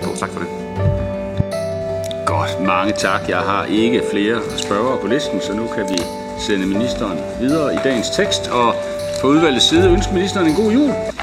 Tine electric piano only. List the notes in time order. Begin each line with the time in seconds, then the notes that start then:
0.80 D5
1.52 E5
2.27 D5
2.65 D5
3.40 B4
3.77 A4
4.91 B4
5.10 D5
6.75 D5
7.51 E5
8.25 D5
8.61 D5
9.37 G5
9.75 F#5
10.88 E5